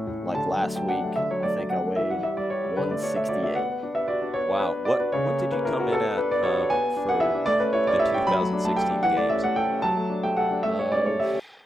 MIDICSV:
0, 0, Header, 1, 2, 480
1, 0, Start_track
1, 0, Key_signature, 2, "major"
1, 0, Tempo, 537634
1, 321, Time_signature, 6, 3, 24, 8
1, 3190, Tempo, 521286
1, 8950, Tempo, 550964
1, 10318, End_track
2, 0, Start_track
2, 0, Title_t, "Grand piano"
2, 0, Program_c, 0, 0
2, 0, Control_c, 0, 64, 127
2, 0, Note_on_c, 0, 45, 53
2, 0, Note_on_c, 0, 57, 49
2, 0, Note_on_c, 0, 61, 50
2, 0, Note_on_c, 0, 69, 82
2, 64, Note_off_c, 0, 45, 0
2, 64, Note_on_c, 0, 45, 53
2, 286, Note_off_c, 0, 61, 0
2, 288, Note_off_c, 0, 57, 0
2, 308, Note_on_c, 0, 81, 71
2, 309, Note_off_c, 0, 45, 0
2, 315, Note_on_c, 0, 50, 53
2, 331, Control_c, 0, 64, 0
2, 337, Note_off_c, 0, 69, 0
2, 438, Note_on_c, 0, 54, 35
2, 483, Control_c, 0, 64, 127
2, 555, Note_on_c, 0, 57, 38
2, 634, Note_off_c, 0, 54, 0
2, 675, Note_on_c, 0, 79, 58
2, 677, Note_off_c, 0, 81, 0
2, 680, Note_on_c, 0, 54, 35
2, 752, Note_off_c, 0, 57, 0
2, 789, Note_on_c, 0, 78, 67
2, 800, Note_off_c, 0, 79, 0
2, 801, Note_on_c, 0, 62, 40
2, 875, Note_off_c, 0, 54, 0
2, 924, Note_on_c, 0, 57, 38
2, 995, Note_off_c, 0, 62, 0
2, 1031, Note_off_c, 0, 50, 0
2, 1034, Note_on_c, 0, 76, 74
2, 1037, Note_off_c, 0, 78, 0
2, 1044, Note_on_c, 0, 50, 46
2, 1057, Control_c, 0, 64, 0
2, 1116, Note_off_c, 0, 57, 0
2, 1159, Note_off_c, 0, 76, 0
2, 1168, Note_on_c, 0, 73, 62
2, 1171, Note_on_c, 0, 54, 37
2, 1277, Note_on_c, 0, 74, 63
2, 1285, Note_off_c, 0, 73, 0
2, 1289, Note_on_c, 0, 57, 38
2, 1358, Note_off_c, 0, 54, 0
2, 1415, Note_on_c, 0, 54, 41
2, 1477, Note_off_c, 0, 57, 0
2, 1516, Note_on_c, 0, 78, 66
2, 1518, Note_off_c, 0, 74, 0
2, 1527, Note_on_c, 0, 62, 41
2, 1599, Note_off_c, 0, 54, 0
2, 1641, Note_on_c, 0, 57, 36
2, 1715, Note_off_c, 0, 62, 0
2, 1739, Note_off_c, 0, 50, 0
2, 1750, Note_on_c, 0, 76, 71
2, 1758, Note_off_c, 0, 78, 0
2, 1760, Note_off_c, 0, 57, 0
2, 1763, Note_on_c, 0, 52, 51
2, 1875, Note_off_c, 0, 76, 0
2, 1879, Note_on_c, 0, 78, 56
2, 1886, Note_on_c, 0, 55, 34
2, 1932, Control_c, 0, 64, 127
2, 1993, Note_on_c, 0, 76, 66
2, 1999, Note_off_c, 0, 78, 0
2, 2001, Note_on_c, 0, 67, 38
2, 2074, Note_off_c, 0, 55, 0
2, 2115, Note_on_c, 0, 74, 64
2, 2116, Note_off_c, 0, 76, 0
2, 2118, Note_on_c, 0, 55, 41
2, 2191, Note_off_c, 0, 67, 0
2, 2231, Note_on_c, 0, 73, 65
2, 2236, Note_off_c, 0, 74, 0
2, 2242, Note_on_c, 0, 67, 41
2, 2308, Note_off_c, 0, 55, 0
2, 2358, Note_on_c, 0, 55, 39
2, 2430, Note_off_c, 0, 67, 0
2, 2455, Note_off_c, 0, 52, 0
2, 2468, Note_on_c, 0, 71, 71
2, 2472, Note_off_c, 0, 73, 0
2, 2476, Note_off_c, 0, 55, 0
2, 2480, Note_on_c, 0, 50, 55
2, 2488, Control_c, 0, 64, 0
2, 2591, Note_off_c, 0, 71, 0
2, 2595, Note_on_c, 0, 57, 40
2, 2596, Note_on_c, 0, 74, 59
2, 2674, Control_c, 0, 64, 127
2, 2703, Note_on_c, 0, 73, 64
2, 2712, Note_on_c, 0, 62, 39
2, 2715, Note_off_c, 0, 74, 0
2, 2786, Note_off_c, 0, 57, 0
2, 2820, Note_on_c, 0, 76, 64
2, 2827, Note_on_c, 0, 57, 41
2, 2828, Note_off_c, 0, 73, 0
2, 2904, Note_off_c, 0, 62, 0
2, 2933, Note_on_c, 0, 74, 69
2, 2943, Note_on_c, 0, 66, 42
2, 2946, Note_off_c, 0, 76, 0
2, 3021, Note_off_c, 0, 57, 0
2, 3061, Note_on_c, 0, 76, 61
2, 3062, Note_off_c, 0, 74, 0
2, 3065, Note_on_c, 0, 62, 40
2, 3139, Note_off_c, 0, 66, 0
2, 3169, Note_on_c, 0, 78, 71
2, 3172, Note_off_c, 0, 50, 0
2, 3181, Note_on_c, 0, 59, 54
2, 3185, Note_off_c, 0, 76, 0
2, 3188, Note_off_c, 0, 62, 0
2, 3200, Control_c, 0, 64, 0
2, 3287, Note_off_c, 0, 59, 0
2, 3301, Note_on_c, 0, 59, 38
2, 3358, Control_c, 0, 64, 127
2, 3425, Note_on_c, 0, 62, 41
2, 3501, Note_off_c, 0, 59, 0
2, 3535, Note_on_c, 0, 76, 69
2, 3539, Note_on_c, 0, 59, 42
2, 3544, Note_off_c, 0, 78, 0
2, 3623, Note_off_c, 0, 62, 0
2, 3655, Note_on_c, 0, 74, 67
2, 3662, Note_on_c, 0, 66, 45
2, 3666, Note_off_c, 0, 76, 0
2, 3740, Note_off_c, 0, 59, 0
2, 3785, Note_on_c, 0, 62, 43
2, 3861, Note_off_c, 0, 66, 0
2, 3893, Note_on_c, 0, 73, 77
2, 3905, Note_off_c, 0, 74, 0
2, 3905, Note_on_c, 0, 59, 51
2, 3926, Control_c, 0, 64, 0
2, 3982, Note_off_c, 0, 62, 0
2, 4009, Note_off_c, 0, 59, 0
2, 4023, Note_on_c, 0, 59, 45
2, 4126, Note_on_c, 0, 71, 75
2, 4136, Note_on_c, 0, 62, 44
2, 4144, Note_off_c, 0, 73, 0
2, 4221, Note_off_c, 0, 59, 0
2, 4262, Note_on_c, 0, 59, 47
2, 4338, Note_off_c, 0, 62, 0
2, 4368, Note_on_c, 0, 74, 75
2, 4378, Note_on_c, 0, 66, 49
2, 4381, Note_off_c, 0, 71, 0
2, 4461, Note_off_c, 0, 59, 0
2, 4499, Note_on_c, 0, 71, 62
2, 4502, Note_off_c, 0, 74, 0
2, 4502, Note_on_c, 0, 62, 41
2, 4580, Note_off_c, 0, 66, 0
2, 4618, Note_on_c, 0, 73, 78
2, 4628, Note_off_c, 0, 71, 0
2, 4628, Note_on_c, 0, 49, 63
2, 4630, Note_off_c, 0, 62, 0
2, 4752, Note_on_c, 0, 58, 39
2, 4823, Control_c, 0, 64, 127
2, 4863, Note_on_c, 0, 61, 45
2, 4948, Note_off_c, 0, 58, 0
2, 4979, Note_on_c, 0, 71, 70
2, 4987, Note_on_c, 0, 58, 48
2, 4989, Note_off_c, 0, 73, 0
2, 5064, Note_off_c, 0, 61, 0
2, 5104, Note_on_c, 0, 70, 74
2, 5110, Note_off_c, 0, 71, 0
2, 5119, Note_on_c, 0, 64, 50
2, 5186, Note_off_c, 0, 58, 0
2, 5232, Note_off_c, 0, 70, 0
2, 5239, Note_on_c, 0, 66, 69
2, 5244, Note_on_c, 0, 61, 48
2, 5312, Note_off_c, 0, 64, 0
2, 5334, Note_off_c, 0, 49, 0
2, 5353, Note_on_c, 0, 69, 81
2, 5360, Note_off_c, 0, 66, 0
2, 5362, Note_off_c, 0, 61, 0
2, 5366, Note_on_c, 0, 59, 70
2, 5372, Control_c, 0, 64, 0
2, 5474, Note_off_c, 0, 59, 0
2, 5488, Note_on_c, 0, 59, 49
2, 5557, Control_c, 0, 64, 127
2, 5588, Note_on_c, 0, 71, 77
2, 5595, Note_off_c, 0, 69, 0
2, 5600, Note_on_c, 0, 62, 52
2, 5674, Note_off_c, 0, 59, 0
2, 5712, Note_off_c, 0, 71, 0
2, 5716, Note_on_c, 0, 59, 51
2, 5716, Note_on_c, 0, 74, 80
2, 5790, Note_off_c, 0, 62, 0
2, 5824, Note_on_c, 0, 73, 84
2, 5834, Note_on_c, 0, 66, 50
2, 5836, Note_off_c, 0, 74, 0
2, 5908, Note_off_c, 0, 59, 0
2, 5951, Note_on_c, 0, 62, 44
2, 6026, Note_off_c, 0, 66, 0
2, 6069, Note_off_c, 0, 73, 0
2, 6070, Note_on_c, 0, 80, 97
2, 6073, Note_off_c, 0, 62, 0
2, 6081, Note_on_c, 0, 59, 65
2, 6085, Control_c, 0, 64, 0
2, 6179, Note_off_c, 0, 59, 0
2, 6193, Note_on_c, 0, 59, 50
2, 6233, Control_c, 0, 64, 127
2, 6316, Note_on_c, 0, 62, 53
2, 6384, Note_off_c, 0, 59, 0
2, 6425, Note_on_c, 0, 78, 86
2, 6429, Note_off_c, 0, 80, 0
2, 6429, Note_on_c, 0, 59, 51
2, 6505, Note_off_c, 0, 62, 0
2, 6531, Note_on_c, 0, 76, 92
2, 6536, Note_on_c, 0, 64, 55
2, 6548, Note_off_c, 0, 78, 0
2, 6621, Note_off_c, 0, 59, 0
2, 6663, Note_on_c, 0, 62, 51
2, 6735, Note_off_c, 0, 64, 0
2, 6765, Note_on_c, 0, 74, 102
2, 6777, Note_on_c, 0, 57, 69
2, 6781, Note_off_c, 0, 76, 0
2, 6787, Note_off_c, 0, 62, 0
2, 6802, Control_c, 0, 64, 0
2, 6893, Note_on_c, 0, 71, 81
2, 6898, Note_off_c, 0, 74, 0
2, 6901, Note_on_c, 0, 61, 54
2, 6970, Control_c, 0, 64, 127
2, 7014, Note_on_c, 0, 73, 86
2, 7023, Note_off_c, 0, 71, 0
2, 7025, Note_on_c, 0, 64, 54
2, 7100, Note_off_c, 0, 61, 0
2, 7144, Note_off_c, 0, 73, 0
2, 7147, Note_on_c, 0, 74, 85
2, 7153, Note_on_c, 0, 61, 55
2, 7222, Note_off_c, 0, 64, 0
2, 7260, Note_on_c, 0, 76, 93
2, 7269, Note_on_c, 0, 64, 56
2, 7271, Note_off_c, 0, 74, 0
2, 7345, Note_off_c, 0, 61, 0
2, 7387, Note_off_c, 0, 76, 0
2, 7397, Note_on_c, 0, 79, 80
2, 7400, Note_on_c, 0, 61, 51
2, 7463, Note_off_c, 0, 64, 0
2, 7484, Note_off_c, 0, 57, 0
2, 7512, Note_on_c, 0, 83, 104
2, 7515, Note_off_c, 0, 79, 0
2, 7516, Note_off_c, 0, 61, 0
2, 7519, Note_on_c, 0, 54, 73
2, 7524, Control_c, 0, 64, 0
2, 7639, Note_on_c, 0, 57, 45
2, 7707, Control_c, 0, 64, 127
2, 7752, Note_on_c, 0, 62, 53
2, 7826, Note_off_c, 0, 57, 0
2, 7865, Note_on_c, 0, 81, 75
2, 7867, Note_on_c, 0, 57, 51
2, 7869, Note_off_c, 0, 83, 0
2, 7942, Note_off_c, 0, 62, 0
2, 7970, Note_on_c, 0, 79, 87
2, 7979, Note_on_c, 0, 69, 54
2, 7986, Note_off_c, 0, 81, 0
2, 8059, Note_off_c, 0, 57, 0
2, 8098, Note_on_c, 0, 62, 49
2, 8174, Note_off_c, 0, 69, 0
2, 8208, Note_off_c, 0, 54, 0
2, 8213, Note_on_c, 0, 78, 102
2, 8217, Note_off_c, 0, 79, 0
2, 8222, Note_off_c, 0, 62, 0
2, 8222, Note_on_c, 0, 52, 67
2, 8233, Control_c, 0, 64, 0
2, 8339, Note_off_c, 0, 78, 0
2, 8342, Note_on_c, 0, 74, 81
2, 8349, Note_on_c, 0, 57, 52
2, 8430, Control_c, 0, 64, 127
2, 8458, Note_on_c, 0, 76, 82
2, 8464, Note_off_c, 0, 74, 0
2, 8472, Note_on_c, 0, 61, 52
2, 8539, Note_off_c, 0, 57, 0
2, 8582, Note_off_c, 0, 76, 0
2, 8587, Note_on_c, 0, 78, 83
2, 8590, Note_on_c, 0, 57, 52
2, 8662, Note_off_c, 0, 61, 0
2, 8703, Note_on_c, 0, 79, 91
2, 8708, Note_off_c, 0, 78, 0
2, 8711, Note_on_c, 0, 69, 53
2, 8782, Note_off_c, 0, 57, 0
2, 8838, Note_on_c, 0, 61, 47
2, 8905, Note_off_c, 0, 69, 0
2, 8929, Note_off_c, 0, 52, 0
2, 8944, Note_on_c, 0, 81, 95
2, 8951, Note_off_c, 0, 79, 0
2, 8956, Note_off_c, 0, 61, 0
2, 8957, Note_on_c, 0, 54, 68
2, 8961, Control_c, 0, 64, 0
2, 9073, Note_on_c, 0, 57, 44
2, 9126, Control_c, 0, 64, 127
2, 9184, Note_on_c, 0, 62, 47
2, 9258, Note_off_c, 0, 57, 0
2, 9299, Note_off_c, 0, 81, 0
2, 9304, Note_on_c, 0, 79, 78
2, 9306, Note_on_c, 0, 57, 48
2, 9373, Note_off_c, 0, 62, 0
2, 9418, Note_on_c, 0, 78, 82
2, 9421, Note_off_c, 0, 79, 0
2, 9426, Note_on_c, 0, 69, 48
2, 9493, Note_off_c, 0, 57, 0
2, 9544, Note_on_c, 0, 62, 45
2, 9614, Note_off_c, 0, 69, 0
2, 9640, Note_off_c, 0, 54, 0
2, 9648, Note_on_c, 0, 76, 86
2, 9658, Note_off_c, 0, 78, 0
2, 9659, Note_on_c, 0, 57, 61
2, 9661, Note_off_c, 0, 62, 0
2, 9666, Control_c, 0, 64, 0
2, 9774, Note_off_c, 0, 76, 0
2, 9780, Note_off_c, 0, 57, 0
2, 9788, Note_on_c, 0, 73, 67
2, 9793, Note_on_c, 0, 57, 42
2, 9811, Control_c, 0, 64, 127
2, 9899, Note_on_c, 0, 74, 77
2, 9906, Note_off_c, 0, 73, 0
2, 9908, Note_on_c, 0, 61, 42
2, 9981, Note_off_c, 0, 57, 0
2, 10022, Note_on_c, 0, 73, 68
2, 10023, Note_off_c, 0, 74, 0
2, 10025, Note_on_c, 0, 57, 43
2, 10101, Note_off_c, 0, 61, 0
2, 10141, Note_on_c, 0, 76, 69
2, 10146, Note_off_c, 0, 73, 0
2, 10147, Note_on_c, 0, 67, 45
2, 10222, Note_off_c, 0, 57, 0
2, 10271, Note_on_c, 0, 61, 39
2, 10318, Note_off_c, 0, 61, 0
2, 10318, Note_off_c, 0, 67, 0
2, 10318, Note_off_c, 0, 76, 0
2, 10318, End_track
0, 0, End_of_file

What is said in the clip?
like last week. I think I weighed 168. Wow. What What did you come in at um, for the 2016 games? Uh,